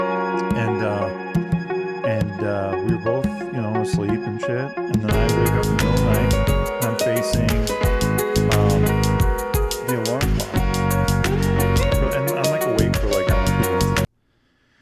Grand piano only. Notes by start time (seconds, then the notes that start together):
Already playing: F#3 C#4 F4 A#4
5.08 G#3 B3
5.13 F#4 A#4
6.10 G#3 B3
6.14 F#4 A#4
7.81 G#3 B3 F#4
7.87 B4
8.83 G#3 B3
8.87 F#4 A#4
10.54 F#3 C#4 F5
10.59 A#4
11.56 F#3 C#4 F4
11.62 A#4
13.27 F#3 C#4 F4
13.32 A#4